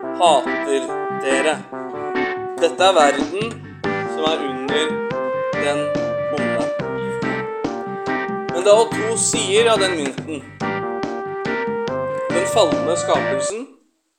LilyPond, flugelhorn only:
\new Staff \with { instrumentName = "Flugelhorn" } { \time 4/4 \key d \minor \tempo 4 = 71 e'4 g'8 r8 fis'4. r8 | \key g \minor r8 g'4 bes'8 c''8 d''4 d''8 | bes'8 a'8 g'2~ g'8 r8 | r8 g'4 bes'8 c''8 d''4 d''8 | }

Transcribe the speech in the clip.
hater dere. Dette er verden som er under den onde. Men det er også to sider av den mynten. Den falne skapelsen